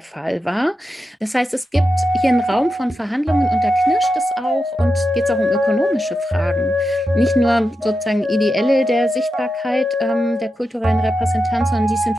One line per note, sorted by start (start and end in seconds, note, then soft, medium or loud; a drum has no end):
1.75 2.85 F#5 loud
1.75 tabla tin medium
1.75 tabla ge medium
2.51 tabla te medium
2.70 tabla te medium
2.90 tabla ke medium
3.08 tabla te soft
3.27 4.38 F#5 loud
3.27 tabla na medium
3.27 tabla ge medium
4.03 tabla na medium
4.43 4.82 D#5 medium
4.79 5.95 C#5 medium
4.79 tabla na medium
4.79 tabla ge medium
5.55 tabla na medium
5.94 6.33 D#5 medium
6.31 7.07 C#5 medium
6.31 tabla tin medium
6.31 tabla ge medium
7.07 7.52 C#5 medium
7.07 tabla tin medium
7.07 tabla ge medium
7.45 tabla na soft
7.81 8.17 D#5 medium
7.81 tabla tin medium
8.20 8.55 C#5 medium
8.20 8.24 D#5 medium
8.58 9.29 D#5 medium
8.58 tabla na medium
9.33 9.39 F#5 medium
9.33 tabla na medium
9.38 9.72 D#5 medium
9.70 10.46 C#5 medium
10.09 tabla na medium
10.84 11.62 F#5 medium
10.84 tabla na medium
10.84 tabla ge medium
11.23 tabla ge soft
11.60 12.18 G#5 medium
11.60 tabla na medium
11.60 tabla ge medium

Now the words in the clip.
Fall war. Das heißt, es gibt hier einen Raum von Verhandlungen und da knirscht es auch und geht es auch um ökonomische Fragen. Nicht nur sozusagen ideelle der Sichtbarkeit ähm, der kulturellen Repräsentanz, sondern sie sind